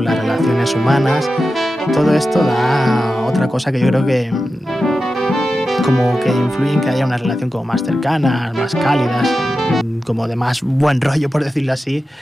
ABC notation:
X:1
M:12/8
L:1/16
Q:3/8=122
K:G
V:1 name="Horn section"
[A,E]2 [E,C]2 [G,E]8 [CA]2 [B,G]2 [A,F]2 [A,E]3 [F,D] [G,E]2 | [A,F]16- [A,F]4 z4 | z8 [G,E]2 [F,D]2 [B,F]2 [B,G]2 [CA]4 [B,G]2 [B,G]2- | [B,G]2 [A,F]2 [G,E]2 [G,D]8 z8 z2 |
z8 [G,E]2 [F,D]4 [A,F]2 [B,G]4 [CA]2 [A,F]2 |]
V:2 name="Clean electric guitar"
[E,CE]2 z2 [E,CE]2 z4 [E,CE]2 z4 [E,CE]2 z4 [E,CE]2 | [F,A,D]2 z2 [F,A,D]2 z4 [A,D]2 z4 [F,A,D]2 z4 [F,A,D]2 | [G,D]2 z2 [G,B,D]2 z4 [G,B,D]2 z4 [G,B,D]2 z4 [G,B,D]2 | z4 [G,B,D]2 z4 [G,B,D]2 z4 [G,B,D]2 z4 [G,B,D]2 |
[E,CE]2 z2 [E,CE]2 z4 [E,E]2 z4 [CE]2 z4 [E,CE]2 |]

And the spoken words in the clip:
las relaciones humanas. Todo esto da otra cosa que yo creo que como que influye en que haya una relación como más cercana, más cálidas, como de más buen rollo, por decirlo así,